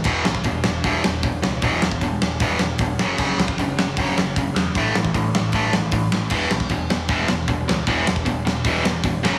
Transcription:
<<
  \new Staff \with { instrumentName = "Distorted electric guitar" } { \clef bass \time 4/4 \key fis \dorian \tempo 4 = 154 <e, b, e>8 <e, b,>8 <e, b,>8 <e, b,>8 <e, b, e>8 <e, b,>8 <e, b,>8 <e, b,>8 | <e, b, e>8 <e, b,>8 <e, b,>8 <e, b,>8 <e, b, e>8 <e, b,>8 <e, b,>8 <fis, cis fis>8 | <fis, cis fis>8 <fis, cis>8 <fis, cis>8 <fis, cis>8 <fis, cis fis>8 <fis, cis>8 <fis, cis>8 <fis, cis>8 | <a, e a>8 <a, e>8 <a, e>8 <a, e>8 <a, e a>8 <a, e>8 <a, e>8 <a, e>8 |
<e, b, e>8 <e, b,>8 <e, b,>8 <e, b,>8 <e, b, e>8 <e, b,>8 <e, b,>8 <e, b,>8 | <e, b, e>8 <e, b,>8 <e, b,>8 <e, b,>8 <e, b, e>8 <e, b,>8 <e, b,>8 <fis, cis fis>8 | }
  \new Staff \with { instrumentName = "Overdriven electric guitar" } { \clef bass \time 4/4 \key fis \dorian r1 | r1 | r1 | r1 |
<e, b, e>8 <e, b,>8 <e, b,>8 <e, b,>8 <e, b, e>8 <e, b,>8 <e, b,>8 <e, b,>8 | <e, b, e>8 <e, b,>8 <e, b,>8 <e, b,>8 <e, b, e>8 <e, b,>8 <e, b,>8 <fis, cis fis>8 | }
  \new Staff \with { instrumentName = "Picked electric bass" } { \clef bass \time 4/4 \key fis \dorian e,,8 b,,8 e,,8 e,,8 e,,8 e,,8 e,,8 cis,8 | e,,8 e,,8 e,,8 e,,8 e,,8 e,,8 e,,8 fis,,8 | fis,,8 cis,8 fis,,8 fis,,8 fis,,8 fis,,8 fis,,8 e,8 | a,,8 a,,8 a,,8 a,,8 a,,8 a,,8 a,,8 a,,8 |
e,,8 b,,8 e,,8 e,,8 e,,8 e,,8 e,,8 cis,8 | e,,8 e,,8 e,,8 e,,8 e,,8 e,,8 f,,8 fis,,8 | }
  \new DrumStaff \with { instrumentName = "Drums" } \drummode { \time 4/4 <cymc bd>8 sn16 bd16 <hho bd>8 sn8 <hho bd>8 sn8 <hho bd>8 sn8 | <hho bd>8 sn16 bd16 <hho bd>8 sn8 <hho bd>8 sn8 <hho bd>8 sn8 | <cymc bd>8 sn16 bd16 <hho bd>8 sn8 <hho bd>8 sn8 <hho bd>8 sn8 | <hho bd>8 sn16 bd16 <hho bd>8 sn8 <hho bd>8 sn8 <hho bd>8 sn8 |
<cymc bd>8 sn16 bd16 <hho bd>8 sn8 <hho bd>8 sn8 <hho bd>8 sn8 | <hho bd>8 sn16 bd16 <hho bd>8 sn8 <hho bd>8 sn8 <hho bd>8 sn8 | }
>>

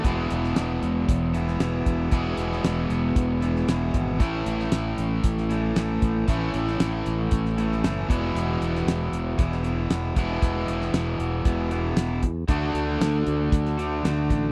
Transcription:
<<
  \new Staff \with { instrumentName = "Overdriven electric guitar" } { \clef bass \time 4/4 \key e \mixolydian \tempo 4 = 116 <e, b, e gis b e'>2~ <e, b, e gis b e'>8 <e, b, e gis b e'>8 <e, b, e gis b e'>4 | <e, b, e gis b e'>2~ <e, b, e gis b e'>8 <e, b, e gis b e'>8 <e, b, e gis b e'>4 | <a, e a cis' e'>2~ <a, e a cis' e'>8 <a, e a cis' e'>8 <a, e a cis' e'>4 | <a, e a cis' e'>2~ <a, e a cis' e'>8 <a, e a cis' e'>8 <a, e a cis' e'>8 <e, b, e gis b e'>8~ |
<e, b, e gis b e'>2 <e, b, e gis b e'>8 <e, b, e gis b e'>4 <e, b, e gis b e'>8~ | <e, b, e gis b e'>2 <e, b, e gis b e'>8 <e, b, e gis b e'>4 r8 | <d a d' fis'>2~ <d a d' fis'>8 <d a d' fis'>8 <d a d' fis'>4 | }
  \new Staff \with { instrumentName = "Overdriven electric guitar" } { \clef bass \time 4/4 \key e \mixolydian <e, b, e gis b gis'>1 | <e, b, e gis b gis'>1 | <a, e a cis' e'>1 | <a, e a cis' e'>2.~ <a, e a cis' e'>8 <e, b, e gis b e'>8~ |
<e, b, e gis b e'>2.~ <e, b, e gis b e'>8 <e, b, e gis b e'>8~ | <e, b, e gis b e'>2.~ <e, b, e gis b e'>8 r8 | <d a d' fis'>1 | }
  \new Staff \with { instrumentName = "Fingered electric bass" } { \clef bass \time 4/4 \key e \mixolydian e,,8 e,,8 e,,8 e,,8 e,,4 r8 e,,8 | e,,8 e,,8 e,,8 e,,8 e,,4 e,,8 gis,,8 | a,,8 a,,8 a,,8 a,,8 a,,4 a,,8 a,,8 | a,,8 a,,8 a,,8 a,,8 a,,4 fis,,8 e,,8 |
e,,8 e,,8 e,,8 e,,8 e,,4 e,,8 e,,8 | e,,8 e,,8 e,,8 e,,8 e,,4 e,,8 e,8 | d,8 d,8 d,8 d,8 d,4 d,8 a,,8 | }
  \new DrumStaff \with { instrumentName = "Drums" } \drummode { \time 4/4 <hh bd>8 hh16 sn16 <hh sn>8 hh8 <hh bd>8 hh16 sn16 <hh sn>8 <hh bd>8 | <hh bd>8 hh16 sn16 <hh sn>8 hh8 <hh bd>8 hh16 sn16 <hh sn>8 <hh bd>8 | <hh bd>8 hh16 sn16 <hh sn>8 hh8 <hh bd>16 sn16 hh8 <hh sn>8 <hh bd>8 | <hh bd>8 hh16 sn16 <hh sn>8 hh8 <hh bd>16 sn16 hh16 sn16 <hh sn>8 <hh bd>8 |
hh8 hh16 sn16 <hh sn>8 hh8 <hh bd>16 sn16 hh8 <hh sn>8 <hh bd>8 | <hh bd>8 hh16 sn16 <hh sn>8 hh8 <hh bd>8 hh8 <hh sn>8 <hh bd>8 | <hh bd>8 hh8 <hh sn>8 hh8 <hh bd>16 sn16 hh8 <hh sn>8 <hh bd>8 | }
>>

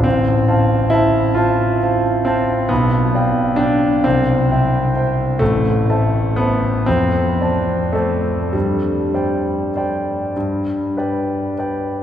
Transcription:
\new Staff \with { instrumentName = "Grand piano" } { \time 12/8 \key g \mixolydian \tempo 4. = 44 << { a,,8 <c'' f'' a''>8 <c'' f'' a''>8 <c'' f'' a''>8 <c'' f'' a''>8 <c'' f'' a''>8 b,,8 <d'' f'' g''>8 <d'' f'' g''>8 c,8 <c'' e'' g''>8 <c'' e'' g''>8 | a,,8 <c'' e'' a''>8 <c'' e'' a''>8 f,8 <c'' d'' a''>8 <c'' d'' a''>8 g,8 <c'' d'' g''>8 <c'' d'' g''>8 g,8 <b' d'' g''>8 <b' d'' g''>8 | } \\ { c'4 e'8 f'4 c'8 b4 d'8 c'4. | a4 b8 c'4 a8 g2~ g8 r8 | } >> }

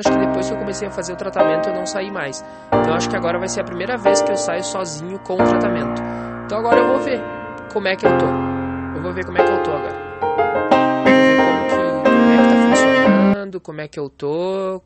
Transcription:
<<
  \new Staff \with { instrumentName = "Upright piano" } { \time 4/4 \key c \minor \tempo 4 = 90 << { r1 | r1 | r1 | r2. r16 <bes' g''>16 <aes' f''>16 <ees' c''>16~ |
<ees' c''>16 r2. r8. | } \\ { <ees' g' c'' ees''>4. r8 <ees' g' c'' ees''>4. r8 | <d' g' bes' d''>4. r8 <d' g' bes' d''>4. r8 | <d' f' bes' d''>4. r8 <d' f' bes' c''>4. r8 | <f' g' aes' c''>4. r8 <f' g' aes' c''>4 r4 |
<c' ees' g' c''>8 <c' ees' g' c''>8 <c' ees' g' bes'>8 <c' ees' g' c''>8 <c' ees' g' c''>8 <c' ees' g' c''>8 <c' ees' g' d''>8 <c' ees' g' c''>8 | } >> }
  \new Staff \with { instrumentName = "Upright piano" } { \clef bass \time 4/4 \key c \minor <c, c>1 | <bes,, bes,>1 | <bes,, bes,>1 | <f,, f,>1 |
c4. r2 r8 | }
  \new Staff \with { instrumentName = "Cello" } { \time 4/4 \key c \minor r1 | r1 | r1 | r1 |
r8 c'4 r8 bes4 c'8 g8 | }
>>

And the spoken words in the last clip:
Acho que depois que eu comecei a fazer o tratamento eu não saí mais. Então acho que agora vai ser a primeira vez que eu saio sozinho com o tratamento. Então agora eu vou ver como é que eu tô. Eu vou ver como é que eu tô agora. Eu vou ver como que como é que tá funcionando, como é que eu tô,